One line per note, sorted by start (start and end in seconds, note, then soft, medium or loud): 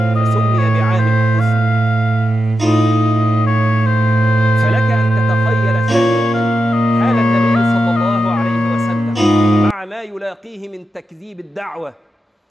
0.00 2.59 A2 medium
0.00 2.60 A2 medium
0.00 2.58 C4 soft
0.00 2.59 F4 soft
0.00 0.15 F5 medium
0.15 0.60 D#5 medium
0.58 0.98 C#5 medium
0.99 1.41 C5 medium
1.40 2.36 F5 medium
2.60 5.88 A2 medium
2.60 5.93 A2 medium
2.60 5.86 D#4 soft
2.60 5.87 F4 soft
2.64 3.42 D#5 medium
3.46 3.88 C#5 medium
3.86 5.10 C5 medium
5.10 5.90 C5 medium
5.88 9.19 A#2 medium
5.88 9.13 A#3 soft
5.88 9.14 C#4 medium
5.88 9.14 F4 soft
5.93 9.15 A#2 medium
5.93 6.33 C#5 medium
6.34 6.75 F5 medium
6.73 7.15 D#5 medium
7.14 7.57 C#5 medium
7.55 7.98 F5 medium
7.96 8.39 D#5 medium
8.37 9.01 C#5 medium
9.16 9.71 G#2 medium
9.16 9.71 B3 medium
9.16 9.71 D#4 medium
9.16 9.71 F4 soft
9.16 9.71 D#5 medium
9.20 9.71 G#2 medium